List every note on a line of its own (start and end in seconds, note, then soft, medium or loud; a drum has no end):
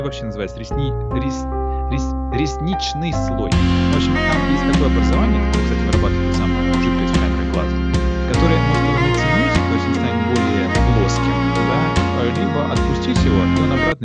0.00 0.67 A#1 medium
0.00 1.07 A#3 medium
0.00 0.67 F4 soft
0.00 0.69 G#4 soft
0.00 1.08 C#5 soft
0.71 1.09 A#1 medium
0.71 1.10 G#4 soft
1.11 3.08 C2 medium
1.11 1.90 C4 soft
1.52 2.30 G4 soft
1.92 3.11 C4 soft
2.32 3.49 G4 soft
2.73 3.10 G5 medium
3.12 3.50 G1 medium
3.12 3.51 C4 soft
3.12 3.50 E5 soft
3.52 4.69 F1 medium
3.52 5.93 F3 medium
3.52 3.91 F3 medium
3.52 4.16 C4 medium
3.52 8.30 F5 medium
3.52 8.30 G5 medium
3.52 kick loud
3.52 crash medium
3.52 ride medium
3.92 4.30 F3 soft
3.92 5.11 C4 medium
3.92 ride soft
4.15 4.37 D#4 medium
4.32 4.71 F3 soft
4.32 4.76 C#4 medium
4.32 6.73 G4 medium
4.32 ride soft
4.72 5.89 C2 medium
4.72 5.11 F3 medium
4.72 5.53 G#3 medium
4.72 5.16 C4 loud
4.72 snare loud
4.72 ride medium
5.13 5.51 F3 medium
5.13 5.55 G#3 medium
5.13 6.32 C4 medium
5.13 ride soft
5.53 5.92 F3 medium
5.53 7.13 G#3 medium
5.53 5.94 A#3 medium
5.53 ride medium
5.93 7.10 F1 loud
5.93 8.35 F3 medium
5.93 6.32 F3 medium
5.93 7.91 C4 medium
5.93 kick loud
5.93 ride medium
6.34 6.72 F3 medium
6.34 7.53 C4 medium
6.34 ride soft
6.74 7.12 F3 medium
6.74 8.42 G4 medium
6.74 ride medium
7.13 8.30 C2 medium
7.13 7.52 F3 medium
7.13 7.94 G#3 medium
7.13 snare loud
7.13 ride medium
7.53 7.92 F3 medium
7.53 8.42 C4 medium
7.53 ride soft
7.93 8.33 F3 medium
7.93 9.54 G#3 medium
7.93 kick medium
7.93 ride medium
8.34 9.51 A#1 loud
8.34 10.75 F3 medium
8.34 9.12 A#3 medium
8.34 8.98 C#4 loud
8.34 13.12 G#4 medium
8.34 13.12 A#4 medium
8.34 13.12 A#5 medium
8.34 kick loud
8.34 ride medium
8.74 9.95 C#4 medium
8.74 9.54 F4 medium
8.74 ride soft
8.97 9.08 F4 loud
9.08 9.19 F4 medium
9.14 9.94 A#3 medium
9.14 9.58 D#4 loud
9.14 11.55 F4 medium
9.14 ride medium
9.54 10.71 F2 medium
9.54 10.35 G#3 medium
9.54 9.98 C#4 medium
9.54 10.34 F4 medium
9.54 snare loud
9.54 ride medium
9.94 10.73 A#3 medium
9.94 10.39 A#3 medium
9.94 ride soft
10.35 11.95 G#3 medium
10.35 10.69 C4 medium
10.35 11.14 F4 medium
10.35 ride medium
10.69 10.79 D#4 medium
10.75 11.92 A#1 loud
10.75 13.15 F3 medium
10.75 11.54 A#3 medium
10.75 12.77 C#4 medium
10.75 kick loud
10.75 ride medium
11.15 12.34 C#4 medium
11.15 11.95 F4 medium
11.15 ride soft
11.55 12.35 A#3 medium
11.55 13.92 F4 medium
11.55 ride soft
11.96 13.12 F2 medium
11.96 12.75 G#3 medium
11.96 12.74 F4 medium
11.96 snare loud
11.96 ride medium
12.35 13.14 A#3 medium
12.35 13.24 C#4 medium
12.35 ride soft
12.75 13.92 G#3 medium
12.75 13.15 F4 soft
12.75 kick medium
12.75 ride medium
13.16 13.92 F1 medium
13.16 13.92 F3 medium
13.16 13.54 F3 medium
13.16 13.92 G#3 medium
13.16 13.78 C4 medium
13.16 13.92 F4 medium
13.16 13.92 G5 medium
13.16 kick loud
13.16 ride medium
13.56 13.92 F3 medium
13.56 13.92 C4 medium
13.56 ride soft
13.76 13.92 D#4 loud